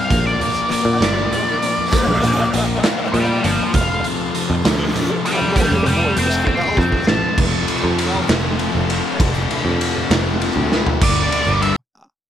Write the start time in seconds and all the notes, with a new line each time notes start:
Already playing: F5
0.09 A#1 A#2 F3 A#3 D4 A#4, kick, closed hi-hat, high conga
0.27 D5
0.40 F3 A#3, closed hi-hat, low conga
0.55 low conga
0.71 A#2 F3 A#3 D5, closed hi-hat
0.85 A#2, low conga
1.00 G1 A#2 F3 A#3, snare, closed hi-hat, high conga, low conga
1.17 low conga
1.32 closed hi-hat, low conga
1.62 F3 A#3, closed hi-hat
1.78 low conga
1.92 A#2 F3 A#3, kick, closed hi-hat, high conga
2.07 A#1
2.22 A#1 F3 A#3, closed hi-hat, low conga
2.39 low conga
2.52 A#1 A#2 F3 A#3, closed hi-hat
2.68 low conga
2.83 A#2 F3 A#3, snare, closed hi-hat, high conga, low conga
3.00 low conga
3.13 A#2 D5 G5, closed hi-hat, low conga
3.43 G1 F3 A#3 C5 F5, closed hi-hat
3.60 low conga
3.73 F1 F2 C3 F3 A3 C4 A4 F5, kick, closed hi-hat, high conga
4.04 C3 F3, closed hi-hat
4.21 low conga
4.33 F2 C3 F3, closed hi-hat
4.50 F2, low conga
4.64 D2 F2 C3 F3, snare, closed hi-hat, high conga, low conga
4.81 low conga
4.95 closed hi-hat, low conga
5.25 C3 F3 D5 G5, closed hi-hat
5.41 low conga
5.55 F2 C3 F3 D4 D5 G5, kick, closed hi-hat, high conga
5.72 F1
5.84 F1 C3 F3 D5, closed hi-hat
5.88 G5
6.15 F1 F2 C3 F3 G5 C6, closed hi-hat
6.46 F2 C3 F3 G5 C6, kick, high conga, low conga
6.62 low conga
6.77 F2 G5 C6, kick, low conga
6.92 kick
7.07 A1 C3 F3 A5, snare
7.23 low conga
7.37 F1 F2 C3 F3 A3 C4 A4, kick, crash, high conga, low conga
7.54 low conga
7.68 ride
7.84 F2
7.98 ride
8.15 low conga
8.29 F1 F2 C3 F3, snare, ride, high conga
8.44 low conga
8.59 ride
8.75 F1, low conga
8.90 ride
9.19 F1 F2 C3 F3 D4, kick, ride, high conga, low conga
9.36 low conga
9.51 ride
9.65 F2
9.81 ride
9.96 low conga
10.10 F1 F2 C3 F3, snare, ride, high conga
10.27 low conga
10.41 ride
10.56 D2, low conga
10.72 snare
10.87 floor tom
11.00 G1 G2 D3 G3 A#3 D4 A#4 D5, kick, crash
11.30 D3 G3, ride
11.47 G1
11.61 G2 D3 G3 E5, ride